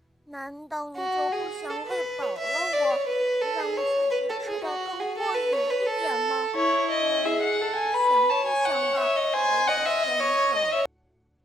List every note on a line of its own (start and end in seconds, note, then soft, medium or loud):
0.97 1.34 F#4 medium
1.33 1.68 G#4 medium
1.70 1.76 A4 medium
1.86 2.24 B4 medium
2.22 2.38 C#5 medium
2.39 2.75 E5 medium
2.73 2.91 D5 medium
2.90 3.07 C#5 medium
3.08 3.43 B4 medium
3.41 3.61 A4 medium
3.60 3.79 G#4 medium
3.78 4.11 C#5 medium
4.11 4.18 B4 medium
4.29 4.37 A4 medium
4.48 4.64 G#4 medium
4.64 5.01 F#4 medium
5.00 5.17 G#4 medium
5.18 5.35 A4 medium
5.34 5.54 B4 medium
5.53 5.72 C#5 medium
5.70 5.88 B4 medium
5.87 6.56 A4 medium
6.55 7.27 E4 medium
6.55 6.88 C#5 medium
6.91 7.27 D#5 medium
7.25 7.63 G#4 medium
7.25 7.41 E5 medium
7.42 7.75 F#5 medium
7.62 7.94 A4 medium
7.76 7.95 G#5 medium
7.94 8.33 B4 medium
7.94 8.31 B5 medium
8.30 9.35 C#5 medium
8.30 8.46 A5 medium
8.47 8.67 G#5 medium
8.65 8.99 F#5 medium
8.99 9.18 E5 medium
9.16 9.35 D#5 medium
9.34 9.71 C5 medium
9.34 9.69 G#5 loud
9.67 10.74 D#5 medium
9.67 9.87 F#5 medium
9.86 10.05 E5 medium
10.04 10.22 D#5 medium
10.20 10.55 C#5 medium
10.55 10.72 D#5 medium
10.72 10.86 C#5 medium
10.72 10.79 E5 medium